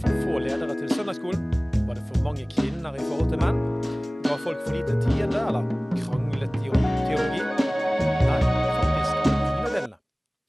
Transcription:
0.04 C#2 B3 D#4 E4 G#6, kick, closed hi-hat
0.10 G#4
0.49 snare, closed hi-hat
0.69 closed hi-hat
0.90 snare, closed hi-hat
1.32 E2, closed hi-hat
1.53 kick, closed hi-hat
1.73 G#2, kick, closed hi-hat
1.96 closed hi-hat
2.14 G#1, kick, closed hi-hat
2.36 closed hi-hat
2.57 C#2, snare, closed hi-hat
2.79 closed hi-hat
2.98 B3 D#4 E4 G#4, open hi-hat
3.19 B1, kick, closed hi-hat
3.38 A#1 A#3 C#4 E4, kick, closed hi-hat
3.44 G#4
3.83 snare, closed hi-hat
4.03 closed hi-hat
4.24 F#6, snare, closed hi-hat
4.45 C#5, closed hi-hat
4.66 C#2 A#4, closed hi-hat
4.87 A#2 G#4, closed hi-hat
5.05 D#2 A#3 C#4 D#4, kick
5.09 G4, snare
5.30 snare
5.50 A#2, high tom
5.70 high tom
5.91 A#1, mid tom
6.12 A#1, mid tom
6.33 floor tom
6.54 floor tom
6.72 B1 G#3 B3 C#4 D#4 C#5 F#5, kick, crash
6.78 E4
6.84 F#4
6.97 closed hi-hat
7.16 A#4 G#6, snare, closed hi-hat
7.37 B4, closed hi-hat
7.52 D#5
7.58 C#5, snare, closed hi-hat
7.79 closed hi-hat
7.99 D#2, closed hi-hat
8.20 B2, kick, closed hi-hat
8.41 B1 D#5, kick, closed hi-hat
8.64 closed hi-hat
8.83 D#2, kick, closed hi-hat
9.04 closed hi-hat
9.24 C#2, snare, closed hi-hat
9.46 closed hi-hat
9.66 B4, open hi-hat

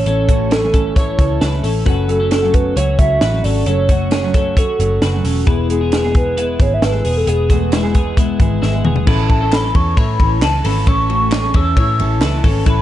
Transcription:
Already playing: C#4 E4 A4
0.05 A1 E3 A3 C#4 A4 C#5, closed hi-hat
0.28 E3 A3 C#4 F#4 A4, kick, closed hi-hat
0.51 C#4 G#4 A4, snare, closed hi-hat
0.63 A2 E3 A3 C#4 A4
0.74 C#4 A4, kick, closed hi-hat
0.96 E3 A3 C#4 E4 A4 C#5, kick, closed hi-hat
1.19 C#2 E3 A3 C#4 A4, kick, closed hi-hat
1.41 C#2 E4 B4, snare, closed hi-hat
1.52 A3 C#4 A4
1.63 A1 C#4 A4, open hi-hat
1.85 F#1 F#3 A3 C#4 F#4 A4 B4, kick, closed hi-hat
2.08 F#3 A3 C#4 F#4 A4, closed hi-hat
2.20 C#4 A4
2.31 C#4 A4, snare, closed hi-hat
2.42 F#2 C#3 F#3 A3 C#4 F#4
2.54 B4, kick, closed hi-hat
2.76 C#2 F#3 A3 C#4 F#4 C#5, closed hi-hat
2.98 C#2 F#3 A3 C#4 F#4 E5, kick, closed hi-hat
3.21 A1 F#4 B4, snare, closed hi-hat
3.32 F#3 A3 C#4 F#4
3.44 G#1 C#4 A4 D5, open hi-hat
3.66 F#1 F#3 A3 C#4 F#4 A4 C#5, closed hi-hat
3.89 F#3 A3 C#4 F#4, kick, closed hi-hat
4.11 C#4 G#4 C#5, snare, closed hi-hat
4.23 F#2 C#3 F#3 A3 C#4 F#4
4.34 C#4 A4, kick, closed hi-hat
4.56 F#3 A3 C#4 F#4 A4 C#5, kick, closed hi-hat
4.79 F#1 F#3 A3 C#4 F#4, closed hi-hat
5.02 F#1 F#4 B4, snare, closed hi-hat
5.13 F#3 A3 C#4 F#4
5.24 E1 C#4 A4, open hi-hat
5.46 E1 E3 G#3 B3 E4 G#4 B4, kick, closed hi-hat
5.69 E3 G#3 B3 G#4, closed hi-hat
5.81 B3 G#4
5.92 B3 G#4, snare, closed hi-hat
6.04 E2 B2 E3 G#3 B3 G#4
6.15 B4, kick, closed hi-hat
6.36 E3 G#3 B3 E4 G#4 B4, closed hi-hat
6.59 G#1 E3 G#3 B3 G#4 C#5, kick, closed hi-hat
6.74 E5
6.82 G#1 E4 A4 B4, snare, closed hi-hat
6.92 E3 G#3 B3 G#4
7.05 E1 B3 G#4, open hi-hat
7.17 A4
7.26 E1 E3 G#3 B3 G#4, closed hi-hat
7.49 E3 G#3 A3 B3 F#4 G#4, kick, closed hi-hat
7.72 G#3 E4, snare, closed hi-hat
7.83 E2 B2 E3 G#3 B3 G#4
7.95 B3 G#4, kick, closed hi-hat
8.16 E3 G#3 B3 E4 G#4, kick, closed hi-hat
8.39 G#1 E3 G#3 B3 G#4, kick, closed hi-hat
8.62 G#1 G#3 E4, snare
8.72 E3 G#3 B3 G#4
8.85 E1 B3 G#4, mid tom
8.96 floor tom
9.06 A1 A2 E3 A3 C#4 E4 A4 B4 B5, kick, crash
9.30 A5, kick, ride
9.41 C#4 A4
9.52 C#4 A4 B5, snare, clap, ride
9.63 A3 C#4 A4
9.74 E2 E3 A3 C#4 A4 C#6, kick, ride
9.97 A2 E4 C#5 B5, kick, ride
10.19 A1 E3 A3 C#4 A4, kick, ride
10.41 C#2 E3 A3 C#4 E4 A4 B4 A5, snare, clap, ride
10.64 G#1 E3 A3 C#4 A4 B5, open hi-hat, ride
10.87 A1 A2 E3 A3 C#4 A4 C#6, kick, ride
11.09 A3 F#4 C#6, ride
11.31 C#4 G#4 C#6, snare, clap, ride
11.43 A3 C#4 A4
11.54 E2 E3 A3 C#4 A4 E6, kick, ride
11.77 A2 E4 C#5, kick, ride
11.99 A1 E3 A3 C#4 A4, ride
12.21 C#2 E3 A3 C#4 E4 A4 B4, snare, clap, ride
12.43 G#1 E3 A3 C#4 A4, kick, open hi-hat, ride
12.65 A1 A2 E3 A3 C#4 E4 A4 B4 B5, kick, hi-hat pedal, ride

